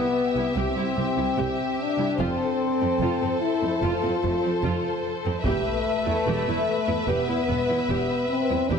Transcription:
Already playing: B3 G4 E5
0.36 C2 E4
0.56 C2 C4 G4
0.76 C2 E4
0.97 C2 C4
1.17 C2 E4
1.38 C2 G4
1.80 D4
1.99 C2 E4
2.18 F1 F2 C4 F4 A4 C5
2.81 F2 C4
3.00 F1 F2 F4
3.22 F2 C4
3.41 E4
3.62 F2 C4
3.82 F1 F2 F4
4.02 F2 C4
4.23 F1 F2 A3
4.43 F2 C4
4.63 F1 F2 F4
5.25 F2 C4
5.43 E1 E2 A3 G4 B4 E5, taiko
6.05 E2 E4
6.27 E1 E2 G4
6.47 E2 E4
6.87 E2 E4
7.07 E1 E2 B3 G4
7.28 E2 E4
7.48 E1 E2 B3
7.68 E2 E4
7.88 E1 E2 G4
8.29 C4
8.49 E2 E4
8.69 E1 E2 D4 G4 B4 E5

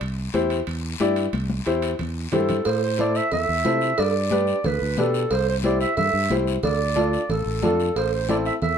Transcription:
0.01 C2, high conga, high timbale, long guiro
0.34 E2 E4 G4 C5, high conga, high timbale, short guiro
0.50 high timbale, short guiro
0.67 E2, high conga, high timbale, long guiro
1.00 G2 E4 G4 D5, high conga, high timbale, short guiro
1.16 high timbale, short guiro
1.33 C2, high conga, high timbale, long guiro
1.50 high conga
1.66 E2 E4 G4 C5, high timbale, short guiro
1.82 high timbale, short guiro
1.99 E2, low conga, high timbale, long guiro
2.32 G2 E4 G4 A4 C5, low conga, high timbale, low timbale, short guiro
2.49 low conga, high timbale, short guiro
2.65 A2 C5, cowbell, high conga, long guiro
2.84 C5
2.98 E4 A4 C5 D5, cowbell, high conga, short guiro
3.15 E5, short guiro
3.32 E2 E5, cowbell, high conga, low conga, long guiro
3.49 E2
3.65 C3 E4 A4 C5, cowbell, high conga, low timbale, short guiro
3.81 short guiro
3.98 G2 D5, cowbell, high conga, long guiro
4.31 D4 G4 B4, cowbell, high conga, short guiro
4.47 short guiro
4.64 D2 B4, cowbell, high conga, low conga, long guiro
4.82 D2
4.97 B2 D4 G4 A4 B4, cowbell, high conga, low conga, short guiro
5.14 short guiro
5.31 C2 C5, cowbell, high conga, long guiro
5.49 C5
5.63 E4 G4 C5 D5, cowbell, high conga, short guiro
5.81 E5, short guiro
5.97 G2 E5, cowbell, high conga, low conga, long guiro
6.14 G2
6.30 C2 E4 G4 C5, cowbell, high conga, low timbale, short guiro
6.47 short guiro
6.63 D2 D5, cowbell, high conga, low conga, long guiro
6.96 D4 F4 A4, cowbell, high conga, short guiro
7.13 short guiro
7.29 A1 A4, cowbell, high conga, low conga, long guiro
7.46 A1
7.62 F2 D4 F4 A4, cowbell, high conga, low conga, low timbale, short guiro
7.80 short guiro
7.96 A1 C5, cowbell, high conga, long guiro
8.14 C5
8.29 C4 E4 A4 D5, cowbell, high conga, short guiro
8.46 E5, short guiro
8.62 E2 E5, cowbell, high conga, low conga, long guiro

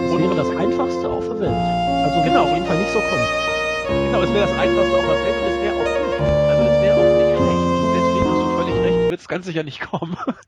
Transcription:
Already playing: F2 C4 F4 C5
0.22 A4
0.62 F4
1.04 A4
1.46 A#1 F5
1.87 C#4
2.28 F4
2.68 A#4 D#5
3.08 C#5
3.48 A#4
3.88 C#2 C#5
4.27 A#3
4.65 F4
5.03 A#4
5.42 F4
5.80 A#4
5.86 D#5
5.95 C#5
6.04 C5
6.12 C#5
6.19 D2 D5
6.58 A#3
6.97 F4 G#4
7.39 F2 C5
7.83 A3
8.25 D#4 F#4
8.70 A#1 A#4

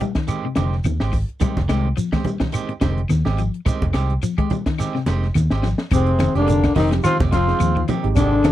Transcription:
0.01 G3, low conga, shekere
0.15 D#3, kick, snare, closed hi-hat
0.27 D#3 G#3 C4 G4, closed hi-hat, high conga, claves, shekere
0.45 C3
0.55 F1 D3 D#3 G#3 C4 G4, snare, closed hi-hat, high conga, shekere
0.72 snare
0.84 D#2 D#3, closed hi-hat, high conga, claves, shekere
1.00 G#1 G#3 C4 G4, snare
1.13 muted clean electric guitar stroke, kick, open hi-hat, shekere
1.29 closed hi-hat
1.40 D#3 G3 G#3 C4 G4, muted fingered electric bass stroke, kick, closed hi-hat, high conga, low conga, claves, shekere
1.57 F1, kick, snare, closed hi-hat, high conga
1.68 C2 D#3 G#3 C4 G4, snare, closed hi-hat, claves, shekere
1.85 high conga
1.97 F3, closed hi-hat, shekere
2.12 G#3 C4 G4, kick, snare, closed hi-hat, high conga, claves
2.24 G3, closed hi-hat, high conga, low conga, shekere
2.40 D#3, kick, snare, closed hi-hat, low conga
2.52 D#3 G#3 C4 G4, closed hi-hat, high conga, claves, shekere
2.69 muted clean electric guitar stroke, closed hi-hat
2.81 F1 D3 D#3 G#3 C4 G4, kick, snare, closed hi-hat, high conga, shekere
2.98 closed hi-hat
3.09 D#2 D#3, snare, closed hi-hat, high conga, claves, shekere
3.25 G#1 G#3 C4 G4, snare, high conga
3.38 F3, closed hi-hat, shekere
3.54 closed hi-hat
3.65 D#3 G#3 C4 G4, muted fingered electric bass stroke, muted clean electric guitar stroke, kick, closed hi-hat, high conga, low conga, claves, shekere
3.82 F1, kick, closed hi-hat, high conga
3.93 C2 D#3 G#3 C4 G4, muted clean electric guitar stroke, snare, closed hi-hat, claves, shekere
4.10 closed hi-hat, high conga
4.23 F3, closed hi-hat, shekere
4.38 G#3 G4, kick, closed hi-hat, high conga, claves
4.50 G3, closed hi-hat, high conga, low conga, shekere
4.66 D#3, kick, snare, closed hi-hat
4.78 D#3 G#3 C4 G4, snare, closed hi-hat, high conga, claves, shekere
4.95 C3, snare
5.06 F1 D#3 G#3 C4 G4, snare, closed hi-hat, high conga, shekere
5.22 snare
5.34 D#2 D#3, snare, closed hi-hat, high conga, claves, shekere
5.50 G#1 G#3 C4 G4, snare
5.63 F3, snare, shekere
5.78 snare
5.91 F1 C3 D#3 G#3 C4 G4, muted clean electric guitar stroke, kick, closed hi-hat, claves, shekere
6.06 closed hi-hat
6.19 D#3, snare, closed hi-hat, high conga, claves, shekere
6.35 F1 D3 G#3 C4 D4 D#4 G4, muted clean electric guitar stroke, snare, closed hi-hat
6.39 A#3
6.48 D3, closed hi-hat, shekere
6.63 kick, snare, closed hi-hat, claves
6.75 F1 D#3 G#3 C4 D#4 G4, open hi-hat, high conga, low conga, shekere
6.91 F3 G#3 C4 D#4 G4, snare, closed hi-hat
7.03 D#3 F3 C4 F4, snare, closed hi-hat, high conga, claves, shekere
7.20 F1 G#3 C4 G4, kick, snare, closed hi-hat, high conga
7.31 F3 C4 F4, kick, snare, closed hi-hat, shekere
7.47 G#3 C4 D#4 G#4, snare, closed hi-hat
7.60 D#2 F3, closed hi-hat, claves, shekere
7.76 D#3, high conga
7.88 D#3 F3 C4 G4, muted clean electric guitar stroke, closed hi-hat, low conga, shekere
8.03 G#1 G#3 C4 D#4 G4, closed hi-hat
8.16 C3 D3 D#3 G#3 C4 D4 G4, kick, snare, closed hi-hat, claves, shekere
8.44 F1 D#3, snare, closed hi-hat, high conga, claves, shekere

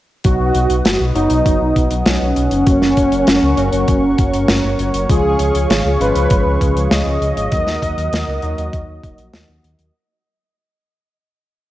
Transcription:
0.24 B1 F#3 B3 D#4 F#4 B4 D#5 F#5 D#6, kick, closed hi-hat
0.40 B1
0.55 B1, closed hi-hat
0.70 B1, closed hi-hat
0.85 F#1, snare, closed hi-hat
1.00 B1
1.15 F#1 F#3 B3 D#4 F#4, closed hi-hat
1.30 B1, closed hi-hat
1.46 F#1, kick, closed hi-hat
1.61 B1
1.76 B1, kick, closed hi-hat
1.91 B1, closed hi-hat
2.06 B1 C#4, snare, closed hi-hat
2.22 B1
2.36 B1, closed hi-hat
2.51 F#1, closed hi-hat
2.67 F#1 F#3 A#3 C#4 F#4 A#4 C#5 C#6, kick, closed hi-hat
2.82 F#1, snare
2.97 F#1, kick, closed hi-hat
3.12 F#1, closed hi-hat
3.27 F#1, snare, closed hi-hat
3.43 C#2
3.57 F#1 F#3 A#3 C#4 F#4, closed hi-hat
3.73 F#1, closed hi-hat
3.88 F#1, kick, closed hi-hat
4.03 F#1
4.18 F#1, kick, closed hi-hat
4.34 F#1, closed hi-hat
4.48 F#1, snare, closed hi-hat
4.64 F#1
4.79 F#1, closed hi-hat
4.94 F#1, closed hi-hat
5.09 C#2 F3 G#3 C#4 F4 G#4 F5 C#6, kick, closed hi-hat
5.25 C#2
5.39 C#2, closed hi-hat
5.55 C#2, closed hi-hat
5.70 G#1, snare, closed hi-hat
5.85 C#2
6.00 G#1 F3 G#3 C#4 F4 B4, closed hi-hat
6.15 C#2, closed hi-hat
6.30 G#1, kick, closed hi-hat
6.46 C#2
6.61 C#2, kick, closed hi-hat
6.76 C#2, closed hi-hat
6.91 C#2 D#5, snare, closed hi-hat
7.06 C#2
7.21 C#2, closed hi-hat
7.37 G#1, closed hi-hat
7.52 D#2 F#3 A#3 D#4 F#4 A#4 D#5 F#5 D#6, kick, closed hi-hat
7.67 D#2, snare
7.82 D#2, kick, closed hi-hat
7.98 D#2, closed hi-hat
8.13 D#2, snare, closed hi-hat
8.28 C#2
8.42 D#2 F#3 A#3 D#4 F#4, closed hi-hat
8.58 D#2, closed hi-hat
8.73 D#2, kick, closed hi-hat
8.88 D#2
9.04 D#1, kick, closed hi-hat
9.18 A#1, closed hi-hat
9.33 D#2, snare, closed hi-hat
9.49 D#2
9.64 D#2, closed hi-hat
9.79 D#2, closed hi-hat

